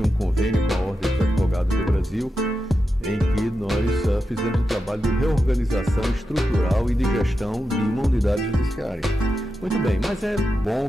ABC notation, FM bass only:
X:1
M:4/4
L:1/16
Q:1/4=90
K:Gdor
V:1 name="FM bass" clef=bass
A,,,3 A,,,2 z C,, z A,,,3 C,, z4 | F,,,2 z F,,, z2 C,,2 z6 F,,,2 | G,,,3 G,,,2 z B,,, z G,,,3 B,,, z4 | C,,2 z A,,, z2 G,,,2 z6 G,,,2 |]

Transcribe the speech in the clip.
em um convênio com a Ordem dos Advogados do Brasil, em que nós uh, fizemos um trabalho de reorganização estrutural e de gestão de uma unidade judiciária. Muito bem, mas é bom